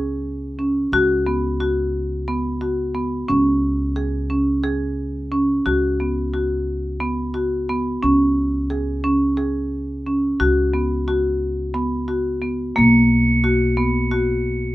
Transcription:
0.00 0.89 C#2 medium
0.00 0.26 G#4 medium
0.59 0.76 C#4 medium
0.92 3.25 C#2 medium
0.92 1.10 F#4 medium
1.27 1.44 B3 medium
1.60 1.95 F#4 medium
2.28 2.45 B3 medium
2.61 2.78 F#4 medium
2.95 3.12 B3 medium
3.28 5.62 C#2 medium
3.28 3.63 C#4 medium
3.96 4.14 G#4 medium
4.30 4.47 C#4 medium
4.63 4.98 G#4 medium
5.32 5.49 C#4 medium
5.66 7.99 C#2 medium
5.66 5.83 F#4 medium
6.00 6.17 B3 medium
6.34 6.68 F#4 medium
7.00 7.18 B3 medium
7.34 7.52 F#4 medium
7.69 7.86 B3 medium
8.03 10.36 C#2 medium
8.03 8.37 C#4 medium
8.70 8.88 G#4 medium
9.04 9.21 C#4 medium
9.37 9.72 G#4 medium
10.07 10.24 C#4 medium
10.40 12.73 C#2 medium
10.40 10.57 F#4 medium
10.74 10.91 B3 medium
11.08 11.42 F#4 medium
11.74 11.92 B3 medium
12.08 12.26 F#4 medium
12.42 12.59 B3 medium
12.76 14.75 B1 medium
12.76 13.11 A#3 medium
12.76 14.75 C#7 soft
13.44 13.61 F#4 medium
13.77 13.95 B3 medium
14.11 14.46 F#4 medium

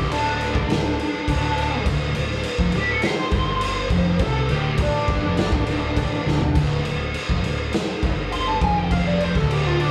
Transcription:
0.00 0.51 D1 medium
0.00 0.54 D2 loud
0.00 0.11 G4 medium
0.12 1.83 D4 loud
0.12 crash medium
0.41 crash medium
0.55 0.68 A1 loud
0.55 0.69 A2 loud
0.55 kick loud
0.69 0.97 D1 medium
0.69 0.93 D2 medium
0.69 snare loud
0.69 crash medium
1.00 crash medium
1.28 1.82 D1 medium
1.28 1.84 D2 loud
1.28 kick loud
1.28 crash medium
1.58 crash medium
1.86 2.14 D1 loud
1.86 2.14 D2 loud
1.86 kick loud
1.86 crash medium
2.15 2.43 D1 medium
2.15 2.39 D2 medium
2.15 crash medium
2.31 snare soft
2.43 crash medium
2.58 2.73 F1 loud
2.58 2.73 F2 loud
2.58 kick loud
2.72 3.01 D1 medium
2.72 2.98 D2 medium
2.72 2.91 G4 medium
2.72 crash medium
2.91 3.06 A4 loud
3.02 snare loud
3.02 crash medium
3.06 4.19 C5 loud
3.31 3.87 G1 loud
3.31 3.91 G2 loud
3.31 kick loud
3.31 crash medium
3.61 crash medium
3.90 4.18 F1 loud
3.90 4.20 F2 loud
3.90 kick loud
3.90 crash medium
4.19 4.47 C2 loud
4.19 4.49 C3 loud
4.19 kick loud
4.19 crash medium
4.23 4.51 A4 medium
4.49 4.77 D1 loud
4.49 4.79 D2 loud
4.49 4.79 G4 medium
4.49 crash medium
4.78 5.06 A1 medium
4.78 5.08 A2 loud
4.78 kick loud
4.78 crash medium
4.82 6.53 D4 loud
5.08 5.22 G1 medium
5.08 5.23 G2 loud
5.08 kick loud
5.08 crash medium
5.23 5.37 F1 loud
5.23 5.38 F2 loud
5.37 5.52 G1 loud
5.37 5.52 G2 loud
5.37 snare loud
5.37 crash medium
5.52 5.66 A1 loud
5.52 5.67 A2 loud
5.52 kick loud
5.67 5.95 D1 loud
5.67 5.96 D2 loud
5.67 crash medium
5.96 6.24 A1 medium
5.96 6.26 A2 loud
5.96 kick loud
5.96 crash medium
6.26 6.40 D1 loud
6.26 6.40 D2 loud
6.26 snare medium
6.41 6.55 C2 loud
6.41 6.55 C3 medium
6.41 floor tom loud
6.55 6.83 D1 loud
6.55 6.84 D2 loud
6.55 kick loud
6.55 crash medium
6.84 7.12 D1 medium
6.84 7.09 D2 medium
6.84 crash medium
7.14 crash medium
7.29 7.43 F1 medium
7.29 7.44 F2 loud
7.29 kick loud
7.43 7.71 D1 medium
7.43 7.68 D2 medium
7.43 crash medium
7.73 snare loud
7.73 crash medium
8.03 8.58 G1 loud
8.03 8.61 G2 loud
8.03 kick loud
8.03 crash medium
8.32 8.47 C6 loud
8.32 crash medium
8.47 8.61 A5 medium
8.61 9.31 F1 loud
8.61 9.35 F2 loud
8.61 8.77 G#5 medium
8.61 kick loud
8.61 crash medium
8.77 8.91 G5 loud
8.91 9.07 F5 medium
8.91 kick loud
8.91 crash medium
9.07 9.21 D5 medium
9.20 9.37 C5 medium
9.20 crash medium
9.35 9.90 D1 medium
9.35 9.90 D2 loud
9.35 9.52 A4 loud
9.35 kick loud
9.35 snare soft
9.51 9.66 G4 medium
9.51 crash medium
9.66 9.80 F4 medium
9.80 9.90 D4 medium
9.80 crash medium

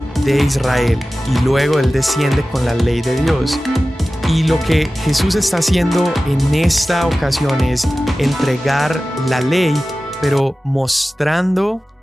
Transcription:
0.00 0.14 A1 medium
0.00 10.40 E4 medium
0.00 10.40 A4 medium
0.00 10.40 E5 medium
0.00 10.40 A5 medium
0.16 0.27 A1 medium
0.16 0.24 D4 medium
0.16 kick medium
0.16 open hi-hat loud
0.22 closed hi-hat medium
0.29 0.62 A1 medium
0.29 0.36 D4 medium
0.29 closed hi-hat soft
0.40 kick loud
0.40 clap loud
0.40 closed hi-hat medium
0.63 0.86 A1 medium
0.63 0.78 E3 medium
0.63 0.78 A3 medium
0.63 0.78 B3 medium
0.63 0.78 E4 medium
0.63 0.78 B4 loud
0.63 open hi-hat medium
0.77 closed hi-hat soft
0.88 1.34 A1 loud
0.88 kick loud
0.88 closed hi-hat medium
1.01 finger snap medium
1.12 open hi-hat loud
1.25 closed hi-hat soft
1.36 1.47 A1 medium
1.36 kick loud
1.36 clap loud
1.36 closed hi-hat medium
1.49 1.58 G1 loud
1.49 1.56 G4 medium
1.59 1.69 G4 medium
1.59 open hi-hat medium
1.73 1.88 G4 medium
1.73 finger snap medium
1.73 closed hi-hat soft
1.84 kick loud
1.84 closed hi-hat medium
1.97 2.17 E3 medium
1.97 2.17 A3 medium
1.97 2.17 E4 medium
1.97 2.17 A4 medium
2.08 2.17 G4 medium
2.08 clap medium
2.08 open hi-hat loud
2.14 closed hi-hat medium
2.21 2.42 E3 medium
2.21 2.42 A3 medium
2.21 2.42 C4 medium
2.21 2.42 E4 medium
2.21 2.28 G4 medium
2.21 2.42 C5 loud
2.21 closed hi-hat medium
2.32 2.54 A1 medium
2.32 kick loud
2.32 clap loud
2.32 closed hi-hat medium
2.56 2.67 C2 loud
2.56 open hi-hat medium
2.69 closed hi-hat medium
2.80 kick loud
2.80 closed hi-hat medium
3.03 3.18 E3 medium
3.03 3.18 A3 medium
3.03 3.18 E4 medium
3.03 3.18 A4 medium
3.03 open hi-hat loud
3.17 3.50 C2 loud
3.17 closed hi-hat medium
3.27 kick loud
3.27 clap loud
3.27 closed hi-hat medium
3.41 3.56 D4 medium
3.51 clap medium
3.51 open hi-hat medium
3.65 3.77 E3 loud
3.65 3.77 A3 medium
3.65 3.72 C4 medium
3.65 3.77 E4 medium
3.65 3.77 A4 loud
3.65 finger snap medium
3.65 closed hi-hat medium
3.75 3.84 C4 medium
3.75 kick loud
3.75 closed hi-hat medium
3.99 4.22 A1 loud
3.99 kick medium
3.99 open hi-hat loud
4.06 closed hi-hat medium
4.13 closed hi-hat medium
4.24 kick loud
4.24 clap loud
4.24 closed hi-hat medium
4.47 4.59 C2 loud
4.47 4.62 E3 medium
4.47 4.62 A3 medium
4.47 4.62 E4 medium
4.47 4.62 A4 loud
4.47 open hi-hat medium
4.61 4.70 A1 loud
4.61 closed hi-hat medium
4.72 5.18 A1 medium
4.72 kick loud
4.72 closed hi-hat medium
4.85 finger snap medium
4.95 open hi-hat loud
5.09 closed hi-hat medium
5.20 5.31 A1 medium
5.20 kick loud
5.20 clap loud
5.20 closed hi-hat medium
5.33 5.42 G1 loud
5.33 5.40 G4 medium
5.43 5.52 G4 medium
5.43 open hi-hat medium
5.57 5.72 G4 medium
5.57 finger snap medium
5.57 closed hi-hat medium
5.68 kick loud
5.68 closed hi-hat medium
5.81 6.01 E3 medium
5.81 6.01 A3 medium
5.81 5.88 D4 medium
5.81 6.01 E4 medium
5.81 6.01 A4 loud
5.92 6.01 D4 medium
5.92 clap medium
5.92 open hi-hat loud
5.98 closed hi-hat medium
6.05 6.26 E3 medium
6.05 6.26 A3 medium
6.05 6.26 C4 medium
6.05 6.26 E4 medium
6.05 6.26 C5 loud
6.05 closed hi-hat medium
6.16 6.38 A1 loud
6.16 kick loud
6.16 clap loud
6.16 closed hi-hat medium
6.39 6.51 C2 medium
6.39 open hi-hat medium
6.53 closed hi-hat medium
6.64 kick loud
6.64 closed hi-hat medium
6.78 finger snap medium
6.88 7.02 E3 medium
6.88 7.02 A3 medium
6.88 7.02 E4 medium
6.88 7.02 A4 medium
6.88 open hi-hat loud
7.01 7.34 C2 loud
7.01 7.08 E4 medium
7.01 closed hi-hat medium
7.12 7.20 E4 medium
7.12 kick loud
7.12 clap loud
7.12 closed hi-hat medium
7.36 clap medium
7.36 open hi-hat medium
7.49 7.61 E3 loud
7.49 7.61 A3 medium
7.49 7.56 D4 medium
7.49 7.61 E4 medium
7.49 7.61 A4 loud
7.49 finger snap medium
7.49 closed hi-hat medium
7.60 7.69 D4 medium
7.60 kick loud
7.60 closed hi-hat medium
7.84 8.06 G1 medium
7.84 7.93 D4 medium
7.84 kick medium
7.84 open hi-hat loud
7.91 closed hi-hat medium
7.97 8.04 D4 medium
7.97 closed hi-hat medium
8.08 8.30 A1 medium
8.08 kick loud
8.08 snare medium
8.08 clap loud
8.08 closed hi-hat medium
8.24 snare medium
8.32 8.46 E3 medium
8.32 8.46 A3 medium
8.32 8.46 B3 medium
8.32 8.46 E4 medium
8.32 8.46 B4 loud
8.32 open hi-hat medium
8.40 snare loud
8.45 closed hi-hat medium
8.55 10.40 E3 medium
8.55 10.40 A3 medium
8.55 10.40 E4 medium
8.55 10.40 A4 medium
8.55 downlifter medium
8.69 finger snap medium
8.69 closed hi-hat medium
8.80 open hi-hat medium
8.93 closed hi-hat medium
9.17 9.24 G4 medium
9.17 closed hi-hat soft
9.28 9.36 G4 medium
9.28 open hi-hat medium
9.41 9.56 G4 medium
9.41 finger snap medium
9.41 closed hi-hat medium
9.75 9.85 G4 medium
9.75 open hi-hat loud
9.89 9.96 G4 medium
9.89 closed hi-hat medium
10.13 closed hi-hat medium
10.23 open hi-hat medium

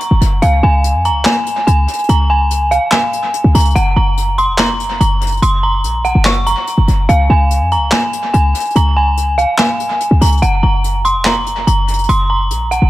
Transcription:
0.00 0.38 A#5 medium
0.00 closed hi-hat medium
0.11 0.21 F#1 loud
0.21 0.41 F#1 loud
0.21 closed hi-hat medium
0.42 0.62 C#2 loud
0.42 0.61 F5 medium
0.42 closed hi-hat medium
0.63 0.96 C#2 loud
0.63 1.02 G#5 medium
0.84 closed hi-hat medium
0.94 1.11 F2 loud
1.05 1.23 A#5 medium
1.05 closed hi-hat medium
1.10 1.25 C#2 medium
1.25 1.65 G#5 medium
1.25 snare loud
1.25 clap medium
1.46 closed hi-hat medium
1.67 1.87 C#2 loud
1.67 2.06 G#5 medium
1.67 closed hi-hat medium
1.88 closed hi-hat medium
1.93 closed hi-hat medium
1.98 closed hi-hat medium
2.04 closed hi-hat soft
2.09 2.79 C#2 loud
2.09 2.28 A#5 loud
2.09 closed hi-hat medium
2.30 2.69 G#5 medium
2.51 closed hi-hat medium
2.71 2.90 F5 medium
2.71 closed hi-hat medium
2.91 3.51 G#5 medium
2.91 snare loud
2.91 clap medium
3.13 closed hi-hat medium
3.34 closed hi-hat medium
3.44 3.54 C#2 loud
3.55 3.75 C#2 loud
3.55 3.73 A#5 medium
3.55 closed hi-hat medium
3.55 open hi-hat medium
3.60 closed hi-hat medium
3.65 closed hi-hat medium
3.70 closed hi-hat soft
3.75 3.96 F#1 loud
3.75 3.94 F#5 loud
3.75 closed hi-hat medium
3.96 4.50 F#1 loud
3.96 4.36 A#5 medium
4.17 closed hi-hat medium
4.38 4.57 C6 medium
4.38 closed hi-hat medium
4.48 4.76 F1 loud
4.58 4.98 A#5 medium
4.58 snare loud
4.58 clap medium
4.74 4.99 F#1 loud
4.80 closed hi-hat medium
5.00 5.41 F#1 loud
5.00 5.40 A#5 medium
5.00 closed hi-hat medium
5.21 closed hi-hat medium
5.27 closed hi-hat medium
5.32 closed hi-hat medium
5.37 closed hi-hat soft
5.42 5.85 F#1 loud
5.42 5.61 C6 loud
5.42 closed hi-hat medium
5.63 6.02 A#5 medium
5.84 6.14 A#1 loud
5.84 closed hi-hat medium
6.05 6.23 F#5 medium
6.05 closed hi-hat medium
6.15 6.55 F#1 loud
6.25 6.44 C#6 medium
6.25 snare loud
6.25 clap medium
6.46 7.05 A#5 medium
6.46 closed hi-hat medium
6.67 closed hi-hat medium
6.78 6.88 F#1 loud
6.88 7.08 F#1 loud
6.88 closed hi-hat medium
7.09 7.29 C#2 loud
7.09 7.27 F5 medium
7.09 closed hi-hat medium
7.30 7.62 C#2 loud
7.30 7.69 G#5 medium
7.51 closed hi-hat medium
7.61 7.78 F2 loud
7.71 7.90 A#5 medium
7.71 closed hi-hat medium
7.77 7.91 C#2 loud
7.91 8.31 G#5 medium
7.91 snare loud
7.91 clap medium
8.13 closed hi-hat medium
8.34 8.54 C#2 loud
8.34 8.73 G#5 medium
8.34 closed hi-hat medium
8.55 closed hi-hat medium
8.60 closed hi-hat medium
8.65 closed hi-hat medium
8.70 closed hi-hat soft
8.76 9.46 C#2 loud
8.76 8.94 A#5 loud
8.76 closed hi-hat medium
8.96 9.36 G#5 medium
9.17 closed hi-hat medium
9.38 9.56 F5 medium
9.38 closed hi-hat medium
9.58 10.18 G#5 medium
9.58 snare loud
9.58 clap medium
9.80 closed hi-hat medium
10.01 closed hi-hat medium
10.11 10.21 C#2 loud
10.21 10.41 C#2 loud
10.21 10.40 A#5 medium
10.21 closed hi-hat medium
10.21 open hi-hat medium
10.27 closed hi-hat medium
10.32 closed hi-hat medium
10.37 closed hi-hat soft
10.42 10.62 F#1 loud
10.42 10.61 F#5 loud
10.42 closed hi-hat medium
10.63 11.17 F#1 loud
10.63 11.02 A#5 medium
10.84 closed hi-hat medium
11.05 11.23 C6 medium
11.05 closed hi-hat medium
11.15 11.43 F1 loud
11.25 11.65 A#5 medium
11.25 snare loud
11.25 clap medium
11.41 11.66 F#1 loud
11.46 closed hi-hat medium
11.67 12.07 F#1 loud
11.67 12.06 A#5 medium
11.67 closed hi-hat medium
11.88 closed hi-hat medium
11.93 closed hi-hat medium
11.98 closed hi-hat medium
12.04 closed hi-hat soft
12.09 12.52 F#1 loud
12.09 12.27 C6 loud
12.09 closed hi-hat medium
12.30 12.69 A#5 medium
12.51 12.80 A#1 loud
12.51 closed hi-hat medium
12.71 12.90 F#5 medium
12.71 closed hi-hat medium
12.82 12.90 F#1 loud

